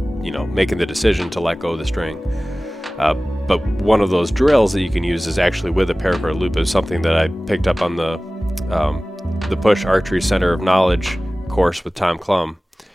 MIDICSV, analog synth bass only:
0, 0, Header, 1, 2, 480
1, 0, Start_track
1, 0, Tempo, 821918
1, 215, Time_signature, 4, 2, 24, 8
1, 6833, End_track
2, 0, Start_track
2, 0, Title_t, "Analog synth bass"
2, 0, Program_c, 0, 38
2, 0, Note_on_c, 0, 30, 107
2, 149, Note_off_c, 0, 30, 0
2, 218, Note_on_c, 0, 35, 105
2, 423, Note_off_c, 0, 35, 0
2, 458, Note_on_c, 0, 37, 46
2, 513, Note_off_c, 0, 37, 0
2, 595, Note_on_c, 0, 37, 96
2, 682, Note_off_c, 0, 37, 0
2, 1177, Note_on_c, 0, 30, 48
2, 1233, Note_off_c, 0, 30, 0
2, 1315, Note_on_c, 0, 30, 85
2, 1521, Note_off_c, 0, 30, 0
2, 1797, Note_on_c, 0, 35, 88
2, 1883, Note_off_c, 0, 35, 0
2, 1898, Note_on_c, 0, 37, 87
2, 2103, Note_off_c, 0, 37, 0
2, 2135, Note_on_c, 0, 30, 99
2, 2341, Note_off_c, 0, 30, 0
2, 2514, Note_on_c, 0, 28, 97
2, 2617, Note_on_c, 0, 30, 97
2, 2626, Note_off_c, 0, 28, 0
2, 2823, Note_off_c, 0, 30, 0
2, 2856, Note_on_c, 0, 31, 89
2, 2975, Note_off_c, 0, 31, 0
2, 3094, Note_on_c, 0, 33, 91
2, 3301, Note_off_c, 0, 33, 0
2, 3478, Note_on_c, 0, 33, 82
2, 3563, Note_off_c, 0, 33, 0
2, 3578, Note_on_c, 0, 35, 103
2, 3989, Note_off_c, 0, 35, 0
2, 4058, Note_on_c, 0, 40, 106
2, 4263, Note_off_c, 0, 40, 0
2, 4299, Note_on_c, 0, 42, 45
2, 4353, Note_off_c, 0, 42, 0
2, 4435, Note_on_c, 0, 42, 99
2, 4521, Note_off_c, 0, 42, 0
2, 5018, Note_on_c, 0, 35, 96
2, 5136, Note_off_c, 0, 35, 0
2, 5155, Note_on_c, 0, 40, 87
2, 5241, Note_off_c, 0, 40, 0
2, 5398, Note_on_c, 0, 40, 84
2, 5483, Note_off_c, 0, 40, 0
2, 5498, Note_on_c, 0, 38, 93
2, 5617, Note_off_c, 0, 38, 0
2, 5738, Note_on_c, 0, 28, 87
2, 5943, Note_off_c, 0, 28, 0
2, 5976, Note_on_c, 0, 33, 107
2, 6182, Note_off_c, 0, 33, 0
2, 6356, Note_on_c, 0, 31, 88
2, 6442, Note_off_c, 0, 31, 0
2, 6459, Note_on_c, 0, 33, 96
2, 6664, Note_off_c, 0, 33, 0
2, 6699, Note_on_c, 0, 35, 84
2, 6817, Note_off_c, 0, 35, 0
2, 6833, End_track
0, 0, End_of_file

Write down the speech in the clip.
you know, making the decision to let go of the string. Uh, but one of those drills that you can use is actually with a paracord loop. Is something that I picked up on the um, the Push Archery Center of Knowledge course with Tom Clum,